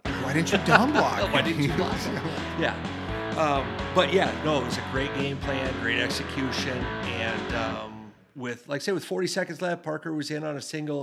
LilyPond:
<<
  \new Staff \with { instrumentName = "Overdriven electric guitar" } { \clef bass \time 4/4 \key fis \minor \tempo 4 = 129 <fis, cis fis>4 <e, b, e>4 <fis, cis fis>8 <a, e a>8 <fis, cis>8 <fis, cis fis>8 | <fis, cis fis>4 <e, b, e>4 <fis, cis fis>8 <a, e a>8 <fis, cis>8 <fis, cis fis>8 | <fis, cis fis>4 <e, b, e>4 <fis, cis fis>8 <a, e a>8 <fis, cis>8 <fis, cis fis>8 | <fis, cis fis>4 <e, b, e>4 <fis, cis fis>8 <a, e a>8 <fis cis' fis'>8 <fis, cis fis>8 |
<fis, cis fis a cis' fis'>8 r2. r8 | }
  \new Staff \with { instrumentName = "Picked electric bass" } { \clef bass \time 4/4 \key fis \minor fis,,4 e,,4 fis,,8 a,,8 fis,,8 fis,,8 | fis,,4 e,,4 fis,,8 a,,8 fis,,8 fis,,8 | fis,,4 e,,4 fis,,8 a,,8 fis,,8 fis,,8 | fis,,4 e,,4 fis,,8 a,,8 fis,8 fis,,8 |
fis,,8 r2. r8 | }
  \new DrumStaff \with { instrumentName = "Drums" } \drummode { \time 4/4 <hho bd sn>4 <hho sn>4 <hho sn>8 bd8 <hho sn>8 bd8 | <hho bd sn>4 <hho sn>4 <hho sn>8 bd8 <hho sn>8 bd8 | <hho bd sn>4 <hho sn>4 <hho sn>8 bd8 <hho sn>8 bd8 | <hho bd sn>4 <hho sn>4 <hho sn>8 bd8 <hho sn>8 sn16 sn16 |
<cymc bd>4 r4 r4 r4 | }
>>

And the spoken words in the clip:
like, why didn't you down block? Why didn't you block that? Yeah. Um, but yeah, no, it was a great game plan, great execution. And um, with, like say, with 40 seconds left, Parker was in on a single